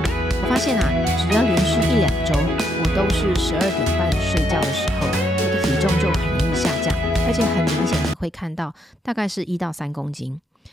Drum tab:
HH |x-x-xxx-x-x-x-x-|x-x-x-x-x-x-x-x-|x-x-x-x-x-x-x-x-|x-x-x-x-x-x-----|
SD |----o-------o---|----o-------o---|----o--o----o---|----o-------o-oo|
BD |o-o---o---------|o-o---o-o-o-----|o-o---o---------|o-o---o-o-------|